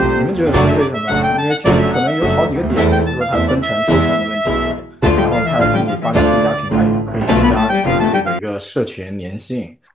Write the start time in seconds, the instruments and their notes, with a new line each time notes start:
Already playing: grand piano C2 F3, string section A3 F4, bandoneon C5
0.00 double bass C2, grand piano C3 A3 C4 G4, string section G4
0.33 grand piano D#2
0.40 grand piano E2
0.47 grand piano F2
0.53 double bass F#1, grand piano F#2 F#3 A3 D4 A4, string section A3 D4 F#4, bandoneon D5
0.68 bandoneon E5
0.80 bandoneon D5
0.94 bandoneon E5
1.08 double bass F#1, grand piano F#2 F#3 A3 D4 A4, string section A3 D4 F#4, bandoneon F#5
1.24 bandoneon G5
1.38 bandoneon A5
1.50 bandoneon F#5
1.65 double bass F#1, grand piano F#2 F#3 A3 D4 A4, string section A3 D4 F#4, bandoneon D5
1.77 bandoneon E5
1.93 bandoneon F#5
2.07 bandoneon E5
2.21 double bass F#1, grand piano F#2 F#3 A3 D4 A4, string section A3 D4 F#4
2.49 double bass D2
2.56 grand piano C#2
2.63 grand piano D2
2.70 grand piano D#2
2.76 grand piano E2 E3 A3 C4 A4, double bass E2, string section A3 C4 E4, bandoneon E5
2.92 bandoneon G5
3.06 bandoneon A5
3.21 bandoneon F5
3.32 grand piano E2 E3 A3 C4 A4, double bass E2, string section A3 C4 E4, bandoneon E5
3.48 bandoneon D5
3.62 bandoneon E5
3.88 grand piano E2 E3 G#3 B3 G#4, double bass E2, string section G#3 B3 E4
4.45 double bass B1, grand piano B1 B2 E3 G#3 B3 G#4, string section G#3 B3 E4
5.02 double bass D2, grand piano D2 D3 F3 A3 F4, string section A3 D4 F4, cello A3, bandoneon A5
5.17 cello G3, bandoneon G5
5.31 cello F3, bandoneon F5
5.46 cello E3, bandoneon E5
5.58 grand piano A1 A2 D3 F3 A3 F4, double bass A1, cello F3, string section A3 D4 F4, bandoneon F5
5.73 cello G3, bandoneon G5
5.88 cello F3, bandoneon F5
6.02 cello E3, bandoneon E5
6.15 double bass D2, grand piano D2 D3 F3 A3 F4, cello D3, string section A3 D4 F4, bandoneon D5
6.71 grand piano A1 A2 D3 F3 A3 F4, double bass A1, string section A3 D4 F4
7.00 double bass A1
7.08 grand piano G#1
7.14 grand piano A1
7.21 grand piano A#1
7.27 double bass B1, grand piano B1 B2 D3 F3 B3 F4, cello A3, string section B3 D4 F4, bandoneon A5
7.43 cello B3, bandoneon B5
7.56 cello A3, bandoneon A5
7.69 cello G3, bandoneon G5
7.84 double bass F1, grand piano F1 F2 D3 F3 B3 F4, cello F3, string section B3 D4 F4, bandoneon F5
8.00 cello A3, bandoneon A5
8.13 cello G3, bandoneon G5
8.26 cello F3, bandoneon F5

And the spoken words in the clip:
你们觉得是为什么呢？因为其实可能有好几个点，比如说它分成抽成的问题，然后他自己发展自家平台可以更加有自己的一个社群粘性。